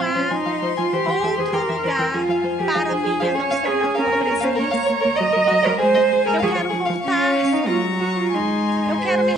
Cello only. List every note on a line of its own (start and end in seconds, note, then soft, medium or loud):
0.00 0.18 C4 soft
0.16 0.31 C#4 soft
0.32 0.77 D#4 soft
0.79 0.94 F4 soft
0.93 1.41 G4 medium
1.39 1.55 G#4 medium
1.54 2.14 A#4 medium
2.15 2.59 F4 medium
2.61 2.75 G4 medium
2.75 3.23 G#4 medium
3.22 3.37 C5 medium
3.36 3.68 C#5 medium
3.67 3.97 G#4 medium
3.98 4.45 A#4 medium
4.44 4.58 C5 medium
4.58 5.19 C#5 medium
5.18 5.68 D#5 medium
5.66 5.80 A#4 medium
5.80 6.25 C5 medium
6.27 6.33 A#4 medium
6.42 6.50 G#4 medium
7.04 7.54 C#4 medium
7.53 7.67 D#4 medium
7.67 7.75 F4 medium
8.00 8.16 F#4 medium
8.18 8.36 F4 medium
8.35 9.00 D#4 soft
9.01 9.36 C5 medium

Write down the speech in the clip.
há outro lugar para mim a não ser na tua presença. Eu quero voltar, Senhor. Eu quero me